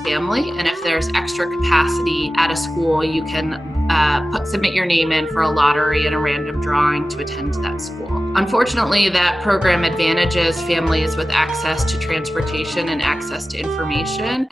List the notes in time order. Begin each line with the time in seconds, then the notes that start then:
Already playing: D2 D4 D5
0.04 F4, darbuka tek
0.36 darbuka tek
0.51 darbuka ka
0.66 G4, darbuka tek
0.82 darbuka ka
0.97 D2 F4
1.59 D2
2.21 D2 D4
2.83 D#4
3.12 D2 D4
3.43 C4
3.74 D2 D4
3.98 G4
4.05 F4
4.36 D2 A4
4.99 A#4
5.06 A4
5.13 A#4
5.29 D2 A4
5.92 D2
6.54 D2 F4
7.13 G4
7.45 D2 F4
7.77 D#4
8.07 D2 F4
8.39 G4
8.70 D2 A4
9.24 C5
9.30 A#4
9.61 D2 A4, darbuka dum
9.93 darbuka tek
10.24 D2, darbuka dum
10.54 F4
10.84 D2 A4, darbuka tek
11.19 darbuka ka
11.32 A4
11.48 A#4
11.74 A#4
11.79 D2 A4, darbuka dum
12.09 darbuka tek
12.39 D2 D#4, darbuka dum
12.50 D#4
12.57 D#4
12.65 D#4
12.71 D4 D#4
12.80 D#4
12.87 D#4
13.02 D2 F4, darbuka tek
13.33 darbuka ka
13.64 G4
13.94 D2, darbuka dum
14.26 darbuka tek